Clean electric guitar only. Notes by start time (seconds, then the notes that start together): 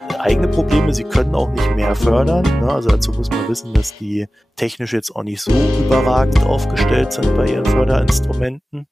0.71 G#3 D#4 G4 C5
1.58 G#3 D#4 G4 C5
1.82 G#3 D#4 G4 C5
2.44 C#4 F4 A#4 C#5
3.31 C#4 F4 A#4 C#5
5.92 G#3 D#4 G4 C5
6.78 G#3 D#4 G4 C5
7.65 G#3 D#4 G4 C5